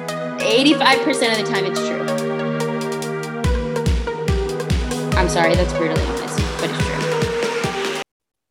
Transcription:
0.08 3.41 D#3 medium
0.08 3.41 A#3 medium
0.08 3.41 G4 medium
0.08 3.41 A#4 medium
0.08 0.29 D#5 loud
0.08 closed hi-hat medium
0.40 0.61 C#5 medium
0.40 closed hi-hat medium
0.50 closed hi-hat medium
0.71 0.85 C#5 medium
0.92 1.06 A#4 medium
0.92 closed hi-hat medium
1.13 closed hi-hat medium
1.24 closed hi-hat medium
1.34 closed hi-hat medium
1.55 closed hi-hat medium
1.76 1.97 D#5 loud
1.76 closed hi-hat medium
2.08 2.28 C#5 medium
2.08 closed hi-hat medium
2.18 closed hi-hat medium
2.39 2.53 C#5 medium
2.60 2.74 A#4 medium
2.60 closed hi-hat medium
2.81 closed hi-hat medium
2.92 closed hi-hat medium
3.02 closed hi-hat medium
3.23 closed hi-hat medium
3.44 8.02 D#3 medium
3.44 8.02 B3 medium
3.44 8.02 G#4 medium
3.44 3.64 B4 loud
3.44 6.76 B4 medium
3.44 kick loud
3.44 snare soft
3.44 closed hi-hat medium
3.44 riser medium
3.55 cross-stick medium
3.76 3.96 A#4 medium
3.76 cross-stick soft
3.76 closed hi-hat medium
3.86 kick loud
3.86 snare medium
3.86 closed hi-hat medium
4.07 4.21 A#4 medium
4.28 4.42 G4 medium
4.28 kick loud
4.28 snare soft
4.28 closed hi-hat medium
4.49 closed hi-hat medium
4.60 cross-stick soft
4.60 closed hi-hat medium
4.70 kick loud
4.70 snare medium
4.70 closed hi-hat medium
4.91 cross-stick soft
4.91 open hi-hat medium
5.12 5.32 D#5 loud
5.12 kick medium
5.12 snare medium
5.12 closed hi-hat medium
5.23 cross-stick medium
5.44 5.64 C#5 medium
5.44 cross-stick medium
5.44 closed hi-hat medium
5.54 kick loud
5.54 snare medium
5.54 closed hi-hat medium
5.75 5.89 C#5 medium
5.96 6.10 A#4 medium
5.96 kick loud
5.96 snare medium
5.96 closed hi-hat medium
6.17 closed hi-hat medium
6.28 closed hi-hat medium
6.38 kick medium
6.38 snare medium
6.38 closed hi-hat medium
6.59 cross-stick medium
6.59 open hi-hat medium
6.80 7.00 B4 loud
6.80 8.02 C#5 medium
6.80 kick loud
6.80 snare medium
6.80 closed hi-hat medium
7.01 snare medium
7.12 7.32 A#4 medium
7.12 closed hi-hat medium
7.22 kick loud
7.22 snare medium
7.22 closed hi-hat medium
7.43 7.56 A#4 medium
7.43 snare medium
7.64 7.77 G4 medium
7.64 kick loud
7.64 snare medium
7.64 closed hi-hat medium
7.85 snare medium
7.85 closed hi-hat medium
7.95 closed hi-hat medium

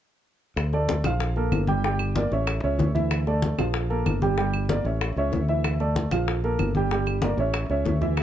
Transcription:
0.56 1.01 D2 medium
0.56 high bongo medium
0.56 high conga soft
0.56 claves soft
0.73 0.99 A3 medium
0.73 0.99 A4 medium
0.73 1.00 D5 medium
0.73 high bongo soft
0.73 high conga soft
0.89 high bongo soft
0.89 high conga medium
1.04 1.49 A#1 medium
1.04 1.31 F3 medium
1.04 1.32 F4 medium
1.04 1.32 F5 medium
1.04 high bongo soft
1.04 high conga medium
1.04 claves medium
1.20 high bongo medium
1.20 high conga soft
1.36 1.63 A#3 medium
1.36 1.63 A4 medium
1.36 1.63 A#4 medium
1.36 high conga soft
1.52 2.26 G1 medium
1.52 high bongo soft
1.52 low bongo medium
1.52 high conga medium
1.52 claves medium
1.67 1.81 G3 medium
1.67 1.81 G4 medium
1.67 1.81 G5 medium
1.67 high bongo soft
1.67 high conga medium
1.84 2.10 G3 medium
1.84 2.11 G4 medium
1.84 2.11 G5 medium
1.84 high bongo medium
1.84 high conga soft
1.99 high bongo soft
1.99 high conga soft
1.99 claves medium
2.16 2.29 A#3 medium
2.16 2.29 A#4 medium
2.16 2.29 D5 medium
2.16 high bongo soft
2.16 high conga medium
2.31 2.61 A1 medium
2.31 2.58 C#4 medium
2.31 2.58 C#5 medium
2.31 2.58 E5 medium
2.31 high bongo soft
2.31 high conga soft
2.47 high bongo medium
2.47 high conga soft
2.47 claves medium
2.63 2.78 C#2 medium
2.63 2.89 C#4 medium
2.63 2.90 C#5 medium
2.63 2.90 E5 medium
2.63 high conga soft
2.79 3.52 D2 medium
2.79 high bongo soft
2.79 low bongo medium
2.79 high conga medium
2.95 3.21 E3 medium
2.95 3.21 E4 medium
2.95 3.21 E5 medium
2.95 high bongo soft
2.95 high conga medium
3.11 high bongo medium
3.11 high conga soft
3.11 claves medium
3.27 3.53 A3 medium
3.27 3.53 A4 medium
3.27 3.53 D5 medium
3.27 high bongo soft
3.27 high conga soft
3.42 high bongo medium
3.42 high conga medium
3.58 4.03 A#1 medium
3.58 3.84 F3 medium
3.58 3.85 F4 medium
3.58 3.85 F5 medium
3.58 high bongo soft
3.58 high conga medium
3.58 claves medium
3.74 high bongo medium
3.74 high conga soft
3.90 4.16 A#3 medium
3.90 4.16 A4 medium
3.90 4.16 A#4 medium
3.90 high conga soft
4.06 4.80 G1 medium
4.06 high bongo soft
4.06 low bongo medium
4.06 high conga medium
4.06 claves medium
4.22 4.35 G3 medium
4.22 4.35 G4 medium
4.22 4.35 G5 medium
4.22 high bongo soft
4.22 high conga medium
4.38 4.64 G3 medium
4.38 4.64 G4 medium
4.38 4.64 G5 medium
4.38 high bongo medium
4.38 high conga soft
4.53 high bongo soft
4.53 high conga soft
4.53 claves medium
4.69 4.82 A#3 medium
4.69 4.83 A#4 medium
4.69 4.83 D5 medium
4.69 high bongo medium
4.69 high conga medium
4.84 5.14 A1 medium
4.84 5.12 C#4 medium
4.84 5.12 C#5 medium
4.84 5.12 E5 medium
4.84 high bongo soft
4.84 high conga soft
5.01 high bongo medium
5.01 high conga soft
5.01 claves medium
5.16 5.31 C#2 medium
5.16 5.43 C#4 medium
5.16 5.43 C#5 medium
5.16 5.44 E5 medium
5.16 high conga soft
5.32 6.06 D2 medium
5.32 high bongo soft
5.32 low bongo medium
5.32 high conga medium
5.49 5.75 E3 medium
5.49 5.75 E4 medium
5.49 5.75 E5 medium
5.49 high bongo soft
5.64 high bongo medium
5.64 high conga soft
5.64 claves medium
5.80 6.06 A3 medium
5.80 6.06 A4 medium
5.80 6.06 D5 medium
5.80 high bongo soft
5.80 high conga soft
5.96 high bongo medium
5.96 high conga medium
6.11 6.56 A#1 medium
6.11 6.38 F3 medium
6.11 6.38 F4 medium
6.11 6.38 F5 medium
6.11 high bongo soft
6.11 high conga medium
6.11 claves medium
6.28 high bongo medium
6.28 high conga soft
6.44 6.70 A#3 medium
6.44 6.70 A4 medium
6.44 6.70 A#4 medium
6.44 high conga soft
6.59 7.33 G1 medium
6.59 high bongo soft
6.59 low bongo medium
6.59 high conga medium
6.59 claves medium
6.75 6.89 G3 medium
6.75 6.89 G4 medium
6.75 6.89 G5 medium
6.75 high bongo soft
6.75 high conga medium
6.91 7.17 G3 medium
6.91 7.18 G4 medium
6.91 7.18 G5 medium
6.91 high bongo medium
6.91 high conga soft
7.06 high bongo soft
7.06 high conga soft
7.06 claves medium
7.22 7.36 A#3 medium
7.22 7.36 A#4 medium
7.22 7.36 D5 medium
7.22 high bongo medium
7.22 high conga medium
7.37 7.67 A1 medium
7.37 7.65 C#4 medium
7.37 7.65 C#5 medium
7.37 7.65 E5 medium
7.37 high bongo soft
7.37 high conga soft
7.54 high bongo medium
7.54 high conga soft
7.54 claves medium
7.70 7.84 C#2 medium
7.70 7.96 C#4 medium
7.70 7.96 C#5 medium
7.70 7.96 E5 medium
7.70 high conga soft
7.85 8.22 D2 medium
7.85 high bongo soft
7.85 low bongo medium
7.85 high conga medium
8.01 8.22 E3 medium
8.01 8.22 E4 medium
8.01 8.22 E5 medium
8.01 high bongo soft
8.01 high conga medium
8.17 high bongo medium
8.17 high conga soft
8.17 claves medium

